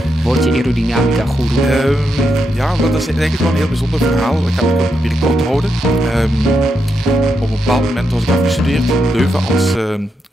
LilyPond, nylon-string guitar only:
\new Staff \with { instrumentName = "Nylon-string guitar" } { \time 4/4 \key ees \dorian \tempo 4 = 197 r4 <ees' ges' bes'>8 r4. <ees' ges' bes'>8 r8 | r4 <des' f' aes'>8 r4. <des' f' aes'>8 r8 | r4 <c' ees' aes'>8 r4. <c' ees' aes'>8 r8 | r4 <des' f' bes'>8 r4. <des' f' bes'>8 r8 |
r4 <ees' ges' bes'>8 r4. <ees' ges' bes'>8 r8 | r4 <des' f' aes'>8 r4. <des' f' aes'>8 r8 | r4 <c' ees' aes'>8 r4. <des' f' bes'>8 r8 | r4 <ees' ges' bes'>8 r4. <ees' ges' bes'>8 r8 | }